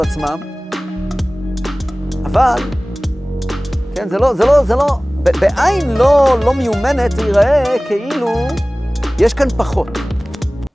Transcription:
Already playing: detuned saw bass D#1, ambient pad F#3 D#4 D#5
0.04 digital synth lead G#5, kick, closed hi-hat
0.19 digital synth lead G#5
0.27 closed hi-hat
0.42 cross-stick
0.73 snare, closed hi-hat
0.88 cross-stick
0.96 detuned saw bass D#1
1.11 cross-stick, closed hi-hat
1.19 detuned saw bass F#1, ambient pad A#4, kick, closed hi-hat
1.57 closed hi-hat
1.65 snare, closed hi-hat
1.80 kick, closed hi-hat
1.88 cross-stick, closed hi-hat
2.11 detuned saw bass F#1, closed hi-hat
2.27 cross-stick
2.34 kick
2.50 cross-stick
2.58 snare, closed hi-hat
2.72 kick
2.80 detuned saw bass A#1
2.96 closed hi-hat
3.03 detuned saw bass F#1, kick, closed hi-hat
3.42 closed hi-hat
3.50 snare, closed hi-hat
3.65 closed hi-hat
3.73 kick, closed hi-hat
3.96 closed hi-hat
4.11 cross-stick
4.19 kick
4.42 detuned saw bass A#1, snare, closed hi-hat
4.57 cross-stick
4.65 detuned saw bass C#2
4.80 cross-stick, closed hi-hat
4.88 detuned saw bass C#2, ambient pad F3 C#5, kick, closed hi-hat
5.26 closed hi-hat
5.34 snare, closed hi-hat
5.49 kick, closed hi-hat
5.57 digital synth lead C#5, cross-stick, closed hi-hat
5.80 detuned saw bass C#2, closed hi-hat
5.95 digital synth lead D#5, cross-stick
6.03 digital synth lead D#5, kick
6.19 cross-stick
6.27 snare, closed hi-hat
6.41 digital synth lead C#5, kick
6.50 detuned saw bass F2, digital synth lead C#5
6.65 closed hi-hat
6.72 detuned saw bass C#2, ambient pad B4, digital synth lead F5, kick, closed hi-hat
6.87 digital synth lead F5
7.11 closed hi-hat
7.19 snare, closed hi-hat
7.34 closed hi-hat
7.42 kick, closed hi-hat
7.65 digital synth lead D#5, closed hi-hat
7.80 cross-stick
8.11 snare, closed hi-hat
8.26 digital synth lead G#5, cross-stick
8.34 detuned saw bass C#2
8.49 cross-stick, closed hi-hat
8.57 detuned saw bass A#1, ambient pad G#3 C#4 A#4, kick, closed hi-hat
8.95 closed hi-hat
9.04 snare, closed hi-hat
9.18 kick, closed hi-hat
9.26 closed hi-hat
9.49 detuned saw bass A#1, closed hi-hat
9.65 cross-stick
9.73 kick
9.88 cross-stick
9.96 snare, closed hi-hat
10.11 kick
10.19 detuned saw bass D#2
10.34 closed hi-hat
10.42 detuned saw bass A#1, kick, closed hi-hat

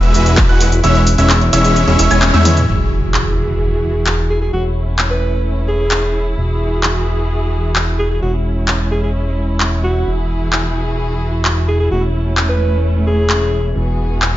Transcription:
Already playing: string section E3 E4 F#4 G#4
0.03 analog synth bass E1, supersaw synth G#3 E4 F#4 B4 E5, grand piano E6, closed hi-hat
0.14 open hi-hat, cabasa
0.26 closed hi-hat, cabasa
0.37 kick, clap, closed hi-hat, cabasa
0.49 analog synth bass E1, supersaw synth G#3 E4 F#4 B4 F#5, grand piano F#6, closed hi-hat
0.61 open hi-hat, cabasa
0.72 closed hi-hat, cabasa
0.84 analog synth bass E1, string section G#3 C#4, supersaw synth G#3 C#4 E4 C#5 E5, grand piano E6, closed hi-hat, cabasa
0.95 closed hi-hat
1.07 open hi-hat, cabasa
1.18 analog synth bass E1, supersaw synth G#3 C#4 E4 C#5 E5, grand piano E6, closed hi-hat, cabasa
1.30 clap, closed hi-hat, cabasa
1.41 closed hi-hat
1.53 analog synth bass E1, supersaw synth G#3 C#4 E4 C#5 E5, grand piano E6, open hi-hat, cabasa
1.65 closed hi-hat, cabasa
1.76 closed hi-hat, cabasa
1.87 analog synth bass E1, supersaw synth G#3 C#4 E4 C#5 E5, grand piano E6, closed hi-hat
1.99 analog synth bass E1, supersaw synth G#3 C#4 E4 C#5 E5, grand piano E6, open hi-hat, cabasa
2.11 analog synth bass E1, supersaw synth G#3 C#4 E4 C#5 G#5, grand piano G#6, closed hi-hat, cabasa
2.22 clap, closed hi-hat, high tom, cabasa
2.34 analog synth bass E2, supersaw synth G#3 C#4 E4 C#5 E5, grand piano E6, closed hi-hat, high tom
2.45 open hi-hat, mid tom, cabasa
2.57 closed hi-hat, mid tom, cabasa
2.68 analog synth bass E1, string section E3 E4 F#4 G#4, impact
3.14 clap
4.07 clap
4.30 alto saxophone G#4
4.41 alto saxophone G#4
4.53 analog synth bass E1, string section A3 C#4 E4, alto saxophone F#4
4.99 clap
5.11 alto saxophone B4
5.68 alto saxophone G#4
5.91 clap
6.37 analog synth bass E1, string section E3 F#4 G#4
6.83 clap
7.76 clap
7.99 alto saxophone G#4
8.11 alto saxophone G#4
8.22 analog synth bass E1, string section G#3 C#4 E4, alto saxophone F#4
8.68 clap
8.91 alto saxophone G#4
9.03 alto saxophone G#4
9.60 clap
9.84 alto saxophone F#4
10.07 analog synth bass E1, string section E3 F#4 G#4
10.53 clap
11.45 clap
11.68 alto saxophone G#4
11.80 alto saxophone G#4
11.91 analog synth bass E1, string section A3 C#4, alto saxophone F#4
12.37 clap
12.49 alto saxophone B4
13.07 alto saxophone G#4
13.30 clap
13.76 analog synth bass E1, string section E3 B3 F#4 G#4, riser
14.22 clap

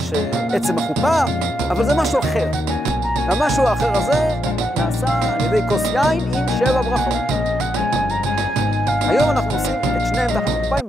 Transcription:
Already playing: analog synth bass F2, nylon-string guitar A#2 G#3 C#4 F4
0.00 pandeiro
0.14 nylon-string guitar G#3 C#4 F4, pandeiro
0.32 nylon-string guitar F2, analog synth bass A#2, flute F5, pandeiro
0.49 flute F#5, pandeiro
0.63 nylon-string guitar G#3 C#4 F4, flute G#5, pandeiro
0.78 flute F5, pandeiro
0.96 analog synth bass F2, nylon-string guitar A#2 G#3 C#4 F4, flute F5, pandeiro
1.13 pandeiro
1.27 nylon-string guitar G#3 C#4 F4, pandeiro
1.41 pandeiro
1.59 analog synth bass C#2, nylon-string guitar F2, pandeiro
1.76 nylon-string guitar G#3 C#4 F4, pandeiro
1.89 flute F#5, pandeiro
2.04 flute F5, pandeiro
2.22 analog synth bass D#2, nylon-string guitar D#3 A#3 C#4 F#4, flute D#5, pandeiro
2.39 pandeiro
2.53 flute F#5, pandeiro
2.67 nylon-string guitar A#3 C#4 F#4, flute G#5, pandeiro
2.85 analog synth bass B1, nylon-string guitar A#2, pandeiro
3.02 flute A#5, pandeiro
3.16 nylon-string guitar A#3 C#4 F#4, flute G#5, pandeiro
3.31 pandeiro
3.49 analog synth bass A#1, nylon-string guitar A#2 F3 G#3 D4, pandeiro
3.66 pandeiro
3.80 flute F5, pandeiro
3.94 nylon-string guitar F3 G#3 D4, pandeiro
4.12 analog synth bass A#1, nylon-string guitar F2, pandeiro
4.29 pandeiro
4.43 nylon-string guitar F3 G#3 D4, flute F5, pandeiro
4.58 flute F#5, pandeiro
4.76 analog synth bass A#1, nylon-string guitar A#2 G3 C#4 D#4, flute G5, pandeiro
4.94 pandeiro
5.07 flute F5, pandeiro
5.22 nylon-string guitar G3 C#4 D#4, pandeiro
5.40 analog synth bass A#1, nylon-string guitar A#2, pandeiro
5.57 pandeiro
5.70 nylon-string guitar G3 C#4 D#4, flute D#5, pandeiro
5.85 pandeiro
6.03 analog synth bass B1, nylon-string guitar B2 F#3 A#3 D#4, pandeiro
6.19 pandeiro
6.33 flute F#5, pandeiro
6.48 nylon-string guitar F#3 A#3 D#4, flute G#5, pandeiro
6.66 analog synth bass B1, nylon-string guitar B2, pandeiro
6.82 pandeiro
6.96 nylon-string guitar F#3 A#3 D#4, flute F#5, pandeiro
7.11 flute F5, pandeiro
7.29 analog synth bass A#1, nylon-string guitar A#2 F3 G#3 C#4, flute D#5, pandeiro
7.46 pandeiro
7.60 flute F#5, pandeiro
7.74 nylon-string guitar F3 G#3 C#4, flute G#5, pandeiro
7.93 analog synth bass G1, nylon-string guitar F2, pandeiro
8.10 flute A#5, pandeiro
8.23 nylon-string guitar F3 G#3 C#4, flute G#5, pandeiro
8.38 pandeiro
8.56 analog synth bass G#1, nylon-string guitar G#2 F3 B3 D#4, pandeiro
8.73 pandeiro
8.87 flute F5, pandeiro
9.01 nylon-string guitar F3 B3 D#4, pandeiro
9.19 analog synth bass G#1, nylon-string guitar G#2, pandeiro
9.36 pandeiro
9.50 nylon-string guitar F3 B3 D#4, flute F#5, pandeiro
9.65 flute F5, pandeiro
9.83 analog synth bass A#1, nylon-string guitar A#2 F#3 G#3 D4, pandeiro
10.00 pandeiro
10.14 pandeiro
10.28 nylon-string guitar F#3 G#3, flute D#5, pandeiro
10.47 analog synth bass A#1, nylon-string guitar F2, pandeiro
10.63 pandeiro
10.77 pandeiro

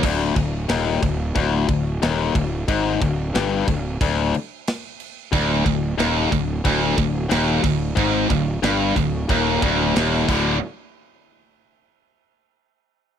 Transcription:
0.03 fingered electric bass D1, distorted electric guitar D2, kick, crash
0.36 fingered electric bass D1, distorted electric guitar D2, kick, crash
0.69 fingered electric bass D#1, distorted electric guitar D#2, snare, crash
1.02 fingered electric bass D1, distorted electric guitar D2, kick, crash
1.35 fingered electric bass D1, distorted electric guitar D2, kick, crash
1.68 fingered electric bass D1, distorted electric guitar D2, kick, crash
2.02 fingered electric bass D#1, distorted electric guitar D#2, snare, crash
2.35 fingered electric bass D1, distorted electric guitar D2, kick, crash
2.68 fingered electric bass G#1, distorted electric guitar G#2, kick, crash
3.02 fingered electric bass D1, distorted electric guitar D2, kick, crash
3.35 fingered electric bass G1, distorted electric guitar G2, snare, crash
3.68 fingered electric bass D1, distorted electric guitar D2, kick, crash
4.01 fingered electric bass D1, distorted electric guitar D2, kick, crash
4.34 crash
4.67 snare, crash
5.00 crash
5.32 fingered electric bass D1, distorted electric guitar D2, kick, crash
5.65 fingered electric bass D1, distorted electric guitar D2, kick, crash
5.98 fingered electric bass D#1, distorted electric guitar D#2, snare, crash
6.31 fingered electric bass D1, distorted electric guitar D2, kick, crash
6.64 fingered electric bass D1, distorted electric guitar D2, kick, crash
6.97 fingered electric bass D1, distorted electric guitar D2, kick, crash
7.29 fingered electric bass D#1, distorted electric guitar D#2, snare, crash
7.63 fingered electric bass D1, distorted electric guitar D2, kick, crash
7.96 fingered electric bass G#1, distorted electric guitar G#2, kick, crash
8.29 fingered electric bass D1, distorted electric guitar D2, kick, crash
8.63 fingered electric bass G1, distorted electric guitar G2, snare, crash
8.96 fingered electric bass D1, distorted electric guitar D2, kick, crash
9.29 fingered electric bass D#1, distorted electric guitar D#2, kick, crash
9.62 fingered electric bass D1, distorted electric guitar D2, kick, crash
9.96 fingered electric bass D#1, distorted electric guitar D#2, snare, crash
10.28 fingered electric bass D1, distorted electric guitar D2 A2 D3, kick, crash

